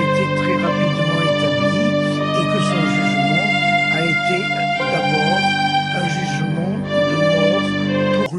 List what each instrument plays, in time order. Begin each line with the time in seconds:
Already playing: double bass section G1, synth drone G1, cello section G2, violin section C5
0.66 violin section D5, harp C6
2.20 violin section D#5, harp D6
2.72 violin section F5
4.79 synth drone G1, double bass section G1, cello section G2, harp C5 C6, violin section G5
6.86 violin section D5
7.90 violin section C5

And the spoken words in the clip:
été très rapidement établi et que son jugement a été d'abord un jugement de mort pour